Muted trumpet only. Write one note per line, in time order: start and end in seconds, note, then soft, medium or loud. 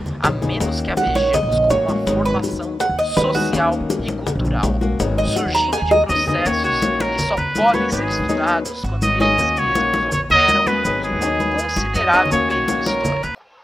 6.09 6.26 D#5 loud
6.28 6.48 D#5 medium
6.47 6.64 C#5 loud
6.64 7.03 C#5 loud
7.01 7.39 A#4 loud
7.38 7.76 B4 loud
7.74 7.92 C#5 medium
7.93 8.62 G#4 medium
9.03 9.19 D#5 loud
9.21 9.60 D#5 loud
9.58 10.12 C#5 loud
10.13 10.21 C#5 loud
10.31 10.69 D#5 loud
10.67 11.03 B4 loud
11.04 11.91 G#4 medium
11.95 12.12 D#5 loud
12.13 12.30 D#5 loud
12.32 12.49 C#5 loud
12.51 12.84 C#5 medium
12.87 13.25 A#4 medium
13.24 13.35 B4 loud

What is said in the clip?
a menos que a vejamos como uma formação social e cultural, surgindo de processos que só podem ser estudados quando eles mesmos operam em um considerável período histórico.